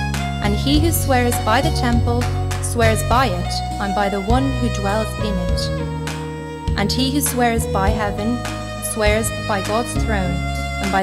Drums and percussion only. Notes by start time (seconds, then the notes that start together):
0.14 clap, tambourine
0.45 tambourine
0.74 kick
1.03 tambourine
1.33 clap, tambourine
1.63 tambourine
1.93 kick
2.22 clap, tambourine
2.51 clap, tambourine
2.82 tambourine
3.11 kick
3.71 tambourine
4.30 kick
4.89 tambourine
5.49 kick
6.08 clap, tambourine
6.68 kick
7.26 clap, tambourine
7.87 kick
8.46 clap, tambourine
9.06 kick
9.65 clap, tambourine
9.96 kick
10.55 tambourine
10.85 clap, tambourine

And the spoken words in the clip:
And he who swears by the temple swears by it and by the one who dwells in it. And he who swears by heaven swears by God's throne and by